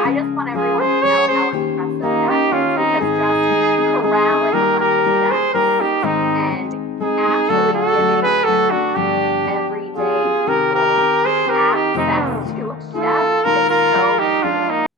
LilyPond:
<<
  \new Staff \with { instrumentName = "Trumpet" } { \time 3/4 \key aes \major \tempo 4 = 121 r4 aes'8 c''8 des''8 c''8 | r4 ees'8 g'8 f'8 ees'8 | aes'2 aes'4 | \key ees \major bes'8 bes'4 c''8 bes'8 g'8 |
ees'4 r4 aes'4 | a'8 a'4 ces''8 a'8 fis'8 | g'4. r8 aes'4 | bes'8 bes'4 c''8 bes'8 g'8 |
ees'4 r4 a'4 | bes'8 bes'4 g'8 f'8 ees'8 | }
  \new Staff \with { instrumentName = "Trumpet" } { \time 3/4 \key aes \major r4 f'8 aes'8 aes'8 aes'8 | r4 bes8 ees'8 des'8 c'8 | ees'2 ees'4 | \key ees \major g'8 g'4 aes'8 g'8 ees'8 |
c'4 r4 ees'4 | fis'8 fis'4 aes'8 fis'8 d'8 | d'4. r8 f'4 | g'8 g'4 aes'8 g'8 ees'8 |
c'4 r4 f'4 | f'8 f'4 ees'8 d'8 bes8 | }
  \new Staff \with { instrumentName = "Nylon-string guitar" } { \time 3/4 \key aes \major <des f aes des' aes'>4 <f aes des' aes'>8 <aes des' aes'>8 <f aes aes'>8 <aes des' aes'>8 | <ees bes des' g'>4 <ees bes des' g'>8 <bes des'>8 <ees bes des' g'>4 | <aes, ees aes c' ees' aes'>4 <aes c' ees' aes'>8 <aes c' ees' aes'>8 <aes c' ees' aes'>8 <aes c' ees' aes'>8 | \key ees \major <ees g bes ees' f'>4 <g bes ees' f'>8 <bes ees' f'>8 <g bes ees' f'>8 <bes ees' f'>8 |
<aes, ees aes c' ees' aes'>4 <aes c' ees' aes'>4 <aes c' ees' aes'>8 <aes c' ees' aes'>8 | <d fis a d' fis'>4 <fis a d' fis'>8 <a d' fis'>8 <fis a d' fis'>8 <a d' fis'>8 | <g, d f b d' g'>4 <f b d' g'>4 <f b d' g'>8 <f b d' g'>8 | <c ees c' ees' g'>4 <ees c' ees' g'>4 <ees c' ees' g'>4 |
<f, c ees a ees' f'>4 <ees a ees' f'>4 <ees a ees' f'>8 <ees a ees' f'>8 | <bes, ees aes ees' f'>4 <f aes d' f'>4 <f aes d' f'>4 | }
>>